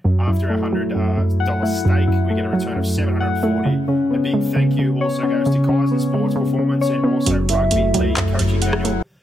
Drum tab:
HH |----------------|----------------|----------------|----------------|
CP |----------------|----------------|----------------|----------------|
SD |----------------|----------------|----------------|----------------|

HH |x-x-x-x-x-x-x-x-|
CP |--------x-------|
SD |-------------r--|